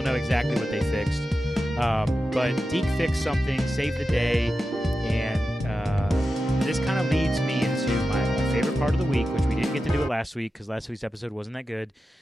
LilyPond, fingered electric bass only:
\new Staff \with { instrumentName = "Fingered electric bass" } { \clef bass \time 4/4 \key c \minor \tempo 4 = 119 d,8 r16 d16 r8 d,8 d8 r16 d,16 d,8 g,,8 | c,8 r16 c16 r8 c,8 ees,8 c,8 c,8 f,,8 | bes,,8 r16 bes,16 r8 bes,,8 bes,8 r16 bes,16 bes,,8 g,,8 | c,8 r16 c,16 r16 c,16 c8 r16 c,16 c8 c16 r16 c,16 g,,16 |
c,8 c,8 r16 c,16 c8. r16 c,8 r8 f,,8 | }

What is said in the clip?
know exactly what they fixed. Um, but Deke fixed something, saved the day, and uh, this kind of leads me into my, my favorite part of the week, which we didn't get to do it last week because last week's episode wasn't that good.